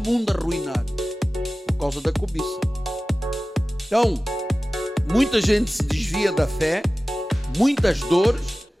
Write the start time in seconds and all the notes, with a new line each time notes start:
0.05 open hi-hat
0.28 kick, closed hi-hat
0.41 closed hi-hat
0.51 F#4 A4 C#5, open hi-hat
0.64 closed hi-hat
0.75 kick, closed hi-hat
0.88 closed hi-hat
0.98 F#4 A4 C#5, open hi-hat
1.11 closed hi-hat
1.22 kick, closed hi-hat
1.34 F#4 A4 C#5, closed hi-hat
1.45 open hi-hat
1.69 kick, closed hi-hat
1.81 closed hi-hat
1.92 open hi-hat
2.05 kick, closed hi-hat
2.16 kick, closed hi-hat
2.28 closed hi-hat
2.39 F#4 A4 C#5, open hi-hat
2.52 closed hi-hat
2.62 kick, closed hi-hat
2.75 closed hi-hat
2.86 F#4 A4 C#5, open hi-hat
2.99 closed hi-hat
3.09 kick, closed hi-hat
3.22 F#4 A4 C#5, closed hi-hat
3.33 open hi-hat
3.56 kick, closed hi-hat
3.69 closed hi-hat
3.80 open hi-hat
4.03 kick, closed hi-hat
4.16 closed hi-hat
4.26 F#4 A4 C#5, open hi-hat
4.39 closed hi-hat
4.50 kick, closed hi-hat
4.63 closed hi-hat
4.73 F#4 A4 C#5, open hi-hat
4.86 closed hi-hat
4.97 kick, closed hi-hat
5.09 F#4 A4 C#5, closed hi-hat
5.20 open hi-hat
5.44 kick, closed hi-hat
5.56 closed hi-hat
5.67 open hi-hat
5.80 kick, closed hi-hat
5.91 kick, closed hi-hat
6.03 closed hi-hat
6.14 F#4 A4 C#5, open hi-hat
6.27 closed hi-hat
6.37 kick, closed hi-hat
6.50 closed hi-hat
6.61 open hi-hat
6.74 closed hi-hat
6.84 kick, closed hi-hat
6.97 closed hi-hat
7.08 F#4 A4 C#5, open hi-hat
7.31 kick, snare, closed hi-hat
7.44 closed hi-hat
7.55 open hi-hat
7.78 kick, snare, closed hi-hat
7.91 closed hi-hat
8.01 F#4 A4 C#5, open hi-hat
8.14 closed hi-hat
8.25 kick, snare, closed hi-hat
8.38 closed hi-hat
8.48 open hi-hat
8.61 closed hi-hat